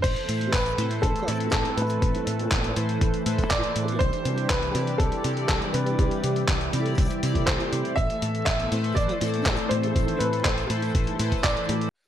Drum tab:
CC |x---------------|----------------|----------------|----------------|
HH |xxxxxxxxxxxxxxxx|xxxxxxxxxxxxxxxx|xxxxxxxxxxxxxxxx|xxxxxxxxxxxxxxxx|
CP |----x-------x---|----x-------x---|----x-------x---|----x-------x---|
BD |o---o---o---o---|o---o---o--oo---|o---o---o---o---|o---o---o--oo---|

CC |----------------|----------------|
HH |xxxxxxxxxxxxxxxx|xxxxxxxxxxxxxxxx|
CP |----x-------x---|----x-------x---|
BD |o---o---o---o---|o---o---o--oo---|